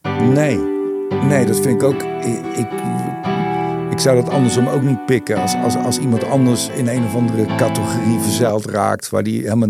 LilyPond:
\new Staff \with { instrumentName = "Twelve-string acoustic guitar" } { \time 4/4 \key g \major \tempo 4 = 113 <g, d g b d' g'>8 <g b d' g'>4. <g, d g b d' g'>4. <e, b, e g e' fis'>8~ | <e, b, e g e' fis'>8 <e g e' fis'>8 <e g e' fis'>4 <e, b, e g e' fis'>2 | <b, fis b d' fis'>8 <b d' fis'>4. <b, fis b d' fis'>4. <a, e a c' e'>8~ | <a, e a c' e'>8 <a c' e'>8 <e a c' e'>4 <a, e a c' e'>2 | }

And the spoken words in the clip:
Nee, nee, dat vind ik ook. Ik, ik, ik zou dat andersom ook niet pikken. Als, als, als iemand anders in een of andere categorie verzeild raakt waar die helemaal